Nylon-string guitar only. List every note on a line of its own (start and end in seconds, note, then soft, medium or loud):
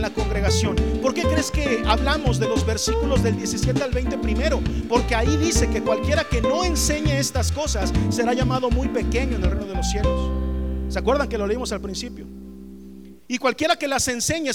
0.17 0.47 G4 medium
0.48 1.26 A4 medium
1.23 1.65 C5 medium
1.66 2.44 D5 medium
2.44 2.84 C5 medium
2.87 3.45 A#4 medium
3.45 3.73 A4 medium
4.96 5.27 G4 medium
5.26 5.54 A4 medium
5.56 5.86 A#4 medium
5.86 6.14 C5 medium
6.14 6.43 D5 medium
6.44 9.69 C5 medium
10.04 13.14 C5 medium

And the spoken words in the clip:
la congregación. ¿Por qué crees que hablamos de los versículos del 17 al 20 primero? Porque ahí dice que cualquiera que no enseñe estas cosas será llamado muy pequeño en el reino de los cielos. ¿Se acuerdan que lo leímos al principio? Y cualquiera que las enseñe